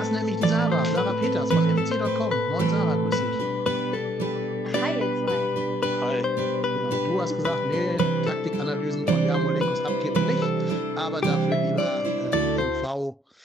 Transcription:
Already playing: A2 A3 C4 A4 B4
0.41 A2 E3 A3 C4 A4 B4 D5
0.72 C5
0.95 A3 C4 A4 B4
1.22 A3 C4 A4 B4
1.50 A2 E3 A3 C4 A4 B4
1.77 A3 C4 A4 B4
1.91 C5
2.05 A3 C4 A4 B4
2.31 B4
2.59 A2 E3 A3 C4 A4 B4
3.12 A3 C4 A4 B4
3.38 B2 G3 D4 G4 B4 D5
3.66 B3 D4 G4 B4
3.93 D4 G4 A4 B4
4.20 B3 D4 G4 B4
4.74 B3 D4 G4 B4 D5
5.01 B4
5.28 B3 D4 G4 B4
5.56 D4 G4 B4
5.83 B3 D4 G4 B4
6.24 C5
6.37 B3 D4 G4 B4
6.64 B4
6.91 B3 D4 G4 B4
7.44 B3 D4 G4 B4
7.72 D4 G4 B4
7.98 C3 E3 G3 D4 E4 B4 C5 D5
8.27 G3 D4 E4 A4 C5
8.53 G3 D4 E4 C5
9.07 C3 E3 G3 D4 E4 C5 D5
9.34 C5
9.61 G3 D4 E4 B4 C5
9.88 G3 D4 E4 C5
10.15 C3 E3 G3 D4 E4 B4 C5
10.42 A4
10.69 G3 D4 E4 C5
11.23 C3 E3 G3 D4 E4 G4 C5
11.52 E5
11.77 G3 D4 E4 C5 D5
12.05 G3 D4 E4 C5
12.32 D2 D3 A3 E4 F#4 A4 D5 E5
12.58 E4 F#4 A4 C5

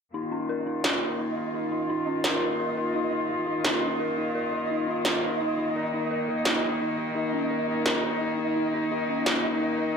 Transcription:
0.14 D#3 A#3 D#4 F4 D#5
0.32 C#4
0.49 A#4
0.67 D#4
0.84 A#4, snare
1.02 A#4
1.19 D#4
1.37 D#4
1.54 D#4
1.72 D#4
1.89 D#4
2.07 C#4
2.24 A#4, snare
2.42 D#4
2.60 A#4
2.77 A#4
2.94 D#4
3.12 D#4
3.29 D#4
3.47 D#4
3.65 D#4, snare
3.82 C#4
3.99 A#4
4.18 D#4
4.35 A#4
4.52 A#4
4.70 D#4
4.88 D#4
5.05 snare
5.23 D#4
5.41 D#4
5.58 D#4
5.75 D#4 A#4
5.93 D#4
6.11 A#4
6.28 A#4
6.45 D#4, snare
6.81 D#4
7.15 D#4
7.33 C#4
7.50 A#4
7.69 D#4
7.86 A#4, snare
8.04 A#4
8.21 D#4
8.39 D#4
8.56 D#4
8.74 D#4
8.91 D#4
9.09 C#4
9.26 A#4, snare
9.44 D#4
9.61 A#4
9.79 A#4

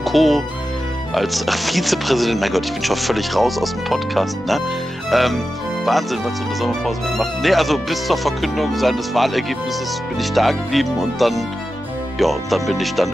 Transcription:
Already playing: B1 B2 G3 D4 G4 B4 B5
0.22 F3
0.48 C2 C3 E3 E4 G4 C5 C6
0.78 B4 B5
1.07 E2 E3 A3 C4 A4 A5
1.35 G4 G5
1.50 F4 F5
1.60 B3 F4 G4 E5
1.64 D2 G3 B3 E4
1.78 D4 D5
1.92 E4 E5
2.08 F4 F5
2.21 D2 D3 B3 E4 E5
2.48 D4 D5
2.63 F4 F5
2.74 C4 E4 G4 G5
2.78 E1 E2 G3 C4
3.05 E4 E5
3.20 F4 F5
3.34 F1 F2 A3 G4 G5
3.62 A4 A5
3.77 B4 B5
3.90 G1 G2 C5 C6
4.17 A4 A5
4.33 B4 B5
4.46 F1 F2 G3 C4 C5 C6
5.00 A3 D4 A4 E6
5.04 F1 F2 A3 D4 E5
5.30 D5 D6
5.59 F2 F3 A3 C5 C6
5.88 B4 B5
6.02 A4 A5
6.12 B3 D4 G4 G5
6.17 G1 G2 B3 D4 G4
6.44 B4 B5
6.59 C5 C6
6.73 B1 B2 F4 D5 D6
7.01 E5 E6
7.16 F5 F6
7.28 C2 C4 E4 G4 E5 E6
7.57 D5 D6
7.86 C2 C3 G3 E4 C5 C6
8.14 B4 B5
8.28 A4 A5
8.41 D2 B3 D4 F4 G5
8.45 B3 G4
8.71 A4 A5
8.85 B4 B5
8.98 G1 G2 D4 A4 A5
9.28 G4 G5
9.42 F4 F5
9.53 E2 C4 E4 C5 C6
9.57 E1 E2 C4
9.85 B4 B5
10.13 G1 G2 E4 A4 A5
10.42 G4 G5
10.57 F4 F5
10.65 A3 C4 D4
10.70 F1 F2 C4 D4 E4 E5
10.85 D4 D5
10.98 A4 A5
11.13 G4 G5
11.25 G1 G2 B3 D4 F5
11.30 F4
11.56 E4 E5
11.72 D4 D5
11.84 C2 C3 C4 E4 C5
12.46 G1 G2
13.04 E1 E2

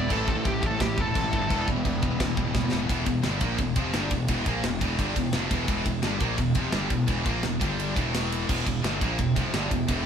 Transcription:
Already playing: E4 D5 E5 E6
0.01 E2
0.08 A1 A2 E3 A3 C4 E4 A4 C5 A5, kick, china
0.26 A2 E3 A4, kick
0.35 A2 E3
0.44 A1 A2 E3 G4, kick, china
0.61 A1 A2 E3, kick
0.66 A4
0.70 A2 E3
0.80 A1 A2 E3 G4, kick, snare, china
0.98 E1 A2 E3 A4, kick
1.07 A2 E3
1.15 A1 A2 E3, kick, china
1.24 A2 E3
1.31 G1 A2 E3 A3 C4 E4, kick
1.42 A2 E3
1.50 E1 E2 B2 E3 G3 B3 E4 B4 G5, kick, china
1.68 E1 E2 B2, kick
1.76 E2 B2
1.85 E1 E2 B2, kick, china
2.02 E1 E2 B2, kick
2.10 E2 B2
2.20 E1 E2 B2, kick, snare, china
2.37 E1 E2 B2, kick
2.45 E2 B2
2.53 E1 E2 B2, kick, snare
2.63 E2 B2
2.71 E1 E2 B2 E3 G3 B3 E4, snare
2.79 E2 B2
2.86 E1 E2 B2 E3, kick, ride
2.90 E2 B2
3.05 E1 E2 B2, kick, ride
3.22 G1 G2 D3 G3, snare, ride
3.39 A#1 A#2 F3 A#3, kick, ride
3.58 E1 E2 B2, kick, ride
3.76 F1 F2 C3 F3, kick, ride
3.93 G1 G2 D3 G3, snare, ride
4.11 E1 E2 B2, kick, ride
4.28 E1 E2 B2 E3, kick, ride
4.46 A#1 A#2 F3 A#3, kick, ride
4.63 E1 E2 B2, snare, ride
4.79 E1 E2 B2 E3, kick, ride
4.98 G1 G2 D3 G3, kick, ride
5.16 E1 E2 B2, kick, ride
5.32 F1 F2 C3 F3, snare, ride
5.50 E1 E2 B2 E3, kick, ride
5.66 E1 E2 B2 E3, kick, ride
5.84 E1 E2 B2, kick, ride
6.02 G1 G2 D3 G3, snare, ride
6.18 A#1 A#2 F3 A#3, kick, ride
6.37 E1 E2 B2, kick, ride
6.55 F1 F2 C3 F3, kick, ride
6.72 G1 G2 D3 G3, snare, ride
6.90 E1 E2 B2, kick, ride
7.07 E1 E2 B2 E3, kick, ride
7.25 A#1 A#2 F3 A#3, kick, ride
7.43 E1 E2 B2, snare, ride
7.60 G1 G2 D3 G3, kick, ride
7.80 ride
7.95 E1 E2 B2 E3, kick, ride
8.15 snare, ride
8.32 ride
8.48 E1 E2 B2 E3 B3 G4 E5 G5, kick, crash
8.66 E1 E2 B2, kick, ride
8.84 G1 G2 D3 G3, snare, ride
9.01 A#1 A#2 F3 A#3, kick, ride
9.18 E1 E2 B2, kick, ride
9.36 F1 F2 C3 F3, kick, ride
9.52 G1 G2 D3 G3, snare, ride
9.70 E1 E2 B2, kick, ride
9.88 E1 E2 B2 E3, kick, ride

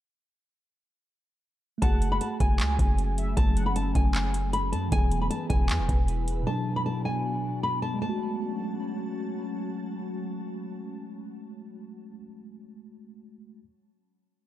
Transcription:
1.78 A3 F#4 A5
1.82 F#1 F#3 A3 C#4 G#4 F#5, kick, closed hi-hat
2.02 closed hi-hat
2.12 B5
2.21 A5, closed hi-hat
2.40 F#1 G#5, kick, closed hi-hat
2.60 C#2, clap, closed hi-hat
2.79 F#1, kick, closed hi-hat
2.98 closed hi-hat
3.18 E5, closed hi-hat
3.37 F#1 A5, kick, closed hi-hat
3.57 F#5, closed hi-hat
3.66 B5
3.76 A5, closed hi-hat
3.95 F#1 G#5, kick, closed hi-hat
4.15 clap, closed hi-hat
4.34 closed hi-hat
4.53 B5, closed hi-hat
4.72 F#2 A5, closed hi-hat
4.88 E1 E3 B3 E4 B4 G#5, kick, closed hi-hat
4.96 G#4
5.11 closed hi-hat
5.21 B5
5.30 A5, closed hi-hat
5.50 E1 G#5, kick, closed hi-hat
5.69 E2, clap, closed hi-hat
5.79 E1
5.89 E1, kick, closed hi-hat
6.08 closed hi-hat
6.28 closed hi-hat
6.43 B2 F#3 B3 D4 F#4
6.47 D4 A5
6.76 B5
6.86 A5
7.05 G#5
7.63 B5
7.82 A5
7.94 G#3
8.02 F#3 A3 C#4 F#4 A5
8.09 F#4

